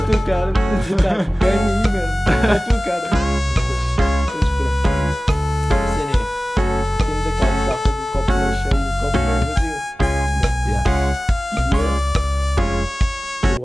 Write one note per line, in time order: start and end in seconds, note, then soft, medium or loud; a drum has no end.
0.00 0.10 F#1 loud
0.00 0.57 A4 medium
0.13 0.53 F1 medium
0.13 kick loud
0.13 cross-stick loud
0.13 closed hi-hat medium
0.55 0.82 F#1 medium
0.55 0.80 A3 medium
0.55 0.80 C#4 loud
0.55 0.75 F#4 medium
0.55 0.80 F#4 loud
0.55 0.75 A4 medium
0.55 0.75 C#5 loud
0.55 kick medium
0.55 open hi-hat medium
0.84 closed hi-hat medium
0.98 kick loud
0.98 closed hi-hat medium
1.27 1.41 F1 medium
1.41 1.82 F#1 medium
1.41 1.65 A3 medium
1.41 1.66 C#4 medium
1.41 1.61 F#4 medium
1.41 1.66 F#4 medium
1.41 1.61 A4 medium
1.41 1.61 C#5 loud
1.41 1.87 F5 loud
1.41 kick medium
1.41 closed hi-hat medium
1.68 closed hi-hat medium
1.84 2.25 F#1 medium
1.84 2.74 F#5 medium
1.84 kick loud
1.84 cross-stick loud
1.84 closed hi-hat medium
2.26 2.53 B1 medium
2.26 2.51 A3 medium
2.26 2.52 C#4 medium
2.26 2.46 F#4 medium
2.26 2.52 F#4 medium
2.26 2.47 A4 medium
2.26 2.47 C#5 loud
2.26 kick medium
2.26 closed hi-hat medium
2.55 closed hi-hat medium
2.70 3.14 F5 medium
2.70 kick loud
2.70 closed hi-hat medium
3.12 3.54 C#2 loud
3.12 3.37 G#3 medium
3.12 3.37 C#4 medium
3.12 3.32 F4 medium
3.12 3.38 F4 medium
3.12 3.33 G#4 medium
3.12 3.33 C#5 medium
3.12 3.96 C#5 loud
3.12 kick medium
3.12 closed hi-hat medium
3.41 closed hi-hat medium
3.56 3.97 B1 medium
3.56 kick loud
3.56 cross-stick loud
3.56 closed hi-hat loud
3.98 4.25 C#2 medium
3.98 4.23 G#3 loud
3.98 4.23 C#4 loud
3.98 4.18 F4 medium
3.98 4.24 F4 loud
3.98 4.18 G#4 medium
3.98 4.19 C#5 medium
3.98 4.30 C#5 medium
3.98 kick medium
3.98 open hi-hat medium
4.28 5.29 B4 medium
4.28 cross-stick medium
4.28 closed hi-hat medium
4.42 4.83 C#2 medium
4.42 kick loud
4.42 closed hi-hat medium
4.84 5.11 D2 medium
4.84 5.09 G#3 medium
4.84 5.10 C#4 medium
4.84 5.04 F4 medium
4.84 5.10 F4 medium
4.84 5.04 G#4 medium
4.84 5.05 C#5 medium
4.84 kick medium
4.84 closed hi-hat medium
5.12 closed hi-hat medium
5.27 5.68 D2 loud
5.27 6.16 A4 medium
5.27 kick loud
5.27 cross-stick loud
5.27 closed hi-hat medium
5.70 5.97 F1 medium
5.70 5.95 G#3 medium
5.70 5.95 C#4 medium
5.70 5.90 F4 loud
5.70 5.96 F4 medium
5.70 5.90 G#4 medium
5.70 5.90 C#5 loud
5.70 kick medium
5.70 closed hi-hat medium
5.99 closed hi-hat soft
6.14 6.60 B4 medium
6.14 kick loud
6.14 closed hi-hat medium
6.57 6.97 F#1 loud
6.57 6.81 A3 medium
6.57 6.81 C#4 medium
6.57 6.76 F#4 medium
6.57 6.82 F#4 loud
6.57 6.76 A4 medium
6.57 8.29 A4 loud
6.57 6.76 C#5 medium
6.57 kick medium
6.57 closed hi-hat medium
6.84 closed hi-hat medium
7.00 7.40 F1 medium
7.00 kick loud
7.00 cross-stick loud
7.00 closed hi-hat medium
7.42 7.69 F#1 medium
7.42 7.66 A3 medium
7.42 7.67 C#4 medium
7.42 7.61 F#4 medium
7.42 7.67 F#4 medium
7.42 7.62 A4 medium
7.42 7.62 C#5 loud
7.42 kick medium
7.42 open hi-hat medium
7.70 cross-stick medium
7.70 closed hi-hat medium
7.85 kick loud
7.85 closed hi-hat medium
8.14 8.28 F1 medium
8.28 8.69 F#1 medium
8.28 8.53 A3 medium
8.28 8.53 C#4 medium
8.28 8.47 F#4 medium
8.28 8.53 F#4 medium
8.28 8.48 A4 medium
8.28 8.48 C#5 medium
8.28 8.69 F#5 loud
8.28 kick medium
8.28 open hi-hat medium
8.55 closed hi-hat soft
8.71 9.12 F#1 medium
8.71 9.60 F5 medium
8.71 kick loud
8.71 high tom medium
9.13 9.41 B1 medium
9.13 9.38 A3 medium
9.13 9.39 C#4 medium
9.13 9.33 F#4 medium
9.13 9.39 F#4 medium
9.13 9.33 A4 medium
9.13 9.34 C#5 loud
9.13 mid tom medium
9.42 floor tom medium
9.57 9.89 G#5 loud
9.57 kick loud
9.57 closed hi-hat medium
10.00 10.41 C#2 loud
10.00 10.24 G#3 medium
10.00 10.25 C#4 medium
10.00 10.19 F4 medium
10.00 10.25 F4 medium
10.00 10.19 G#4 medium
10.00 10.20 C#5 medium
10.00 10.89 G#5 loud
10.00 kick medium
10.00 open hi-hat soft
10.28 closed hi-hat medium
10.43 10.84 B1 medium
10.43 kick loud
10.43 cross-stick loud
10.43 closed hi-hat medium
10.85 11.12 C#2 medium
10.85 11.10 G#3 medium
10.85 11.11 C#4 medium
10.85 11.05 F4 medium
10.85 11.11 F4 medium
10.85 11.05 G#4 medium
10.85 11.05 C#5 medium
10.85 11.32 F#5 loud
10.85 kick medium
10.85 open hi-hat medium
11.14 closed hi-hat medium
11.29 11.73 F5 loud
11.29 kick loud
11.29 closed hi-hat medium
11.57 11.72 B1 medium
11.57 cross-stick medium
11.71 12.12 C#2 medium
11.71 11.96 G#3 medium
11.71 11.97 C#4 medium
11.71 11.91 F4 medium
11.71 11.97 F4 medium
11.71 11.91 G#4 medium
11.71 11.91 C#5 loud
11.71 12.61 D5 loud
11.71 kick loud
11.71 open hi-hat medium
11.99 closed hi-hat soft
12.15 12.55 C#2 medium
12.15 kick loud
12.15 cross-stick loud
12.15 closed hi-hat medium
12.57 12.84 F1 medium
12.57 12.82 G#3 medium
12.57 12.82 C#4 medium
12.57 12.77 F4 loud
12.57 12.83 F4 medium
12.57 12.77 G#4 medium
12.57 12.77 C#5 loud
12.57 13.57 C#5 loud
12.57 kick medium
12.57 closed hi-hat medium
12.85 closed hi-hat soft
13.01 kick loud
13.01 closed hi-hat medium
13.43 13.57 F#1 medium
13.43 13.57 A3 medium
13.43 13.57 C#4 medium
13.43 13.57 F#4 medium
13.43 13.57 F#4 loud
13.43 13.57 A4 medium
13.43 13.57 C#5 loud
13.43 kick medium
13.43 closed hi-hat medium